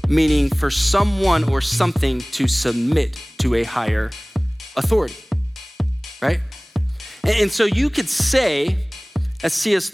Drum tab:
HH |--o---oo--o---o-|--o---o---o---o-|--o---oo--o---o-|--o---o---o---o-|
BD |o---o---o---o---|o---o---o---o---|o---o---o---o---|o---o---o---o---|

HH |--o---oo--o---o-|
BD |o---o---o---o---|